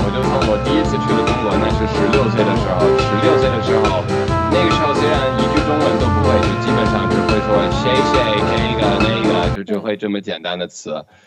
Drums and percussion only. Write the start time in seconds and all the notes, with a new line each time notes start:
0.24 closed hi-hat
0.42 kick, cross-stick, closed hi-hat
0.65 closed hi-hat
0.84 kick, closed hi-hat
1.08 closed hi-hat
1.27 kick, cross-stick, closed hi-hat
1.51 closed hi-hat
1.70 kick, closed hi-hat
1.94 closed hi-hat
2.13 kick, cross-stick, closed hi-hat
2.37 cross-stick, open hi-hat
2.56 kick, closed hi-hat
2.80 closed hi-hat
2.99 kick, cross-stick, closed hi-hat
3.22 closed hi-hat
3.41 kick, closed hi-hat
3.66 closed hi-hat
3.85 kick, cross-stick, closed hi-hat
4.08 closed hi-hat
4.28 kick, closed hi-hat
4.51 closed hi-hat
4.71 kick, cross-stick, closed hi-hat
4.95 closed hi-hat
5.13 kick, closed hi-hat
5.39 closed hi-hat
5.57 kick, cross-stick, closed hi-hat
5.80 closed hi-hat
6.00 kick, closed hi-hat
6.24 closed hi-hat
6.43 kick, cross-stick, closed hi-hat
6.67 closed hi-hat
6.85 kick, closed hi-hat
7.10 closed hi-hat
7.29 kick, cross-stick, closed hi-hat
7.52 open hi-hat
7.72 kick, closed hi-hat
7.95 closed hi-hat
8.14 kick, cross-stick, closed hi-hat
8.38 closed hi-hat
8.47 cross-stick
8.57 kick, closed hi-hat
8.82 closed hi-hat
9.00 kick, cross-stick, closed hi-hat
9.24 closed hi-hat
9.43 kick, closed hi-hat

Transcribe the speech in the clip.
我就从我第一次去了中国，那是十六岁的时候。十六岁的时候，那个时候虽然一句中文都不会，就基本上只会说谁谁这个那个，就只会这么简单的词。